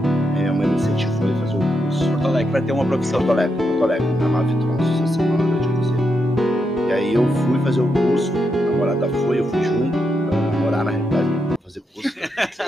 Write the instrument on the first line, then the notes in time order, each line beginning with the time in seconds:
nylon-string guitar
0.04 D3 F#3 B3 E4
0.63 F#3 B3 E4
0.83 A2
1.21 F#3 B3 E4
1.61 D3 F#3 B3 E4
2.01 F#3 B3 E4
2.20 F#3 B3 E4
2.40 A2
2.81 F#3 B3 E4
3.19 F#3 C4 E4 A4
3.58 C4 E4 A4
3.99 B2 A3 D#4 G4
4.20 A3 D#4 G4
4.79 E3 G3 D4 F#4
5.19 G3 D4 F#4
5.39 G3 D4 F#4
5.59 B2
5.98 G3 D4 F#4
6.37 G#3 B3 F#4 A#4
6.76 B3 F#4 A#4
7.15 C#3 F3 B3 D#4
7.35 F3 B3 D#4
7.95 F#3 A#3 F4 G#4
8.34 A#3 F4 G#4
8.53 A#3 F4 G#4
8.73 C#3
9.13 A#3 F4 G#4
9.53 E3 G3 D4 F#4
9.93 G3 D4 F#4
10.32 A2 G3 C#4 E4
10.52 G3 C#4 E4
11.11 D3 F#3 B3 E4
11.50 F#3 B3 E4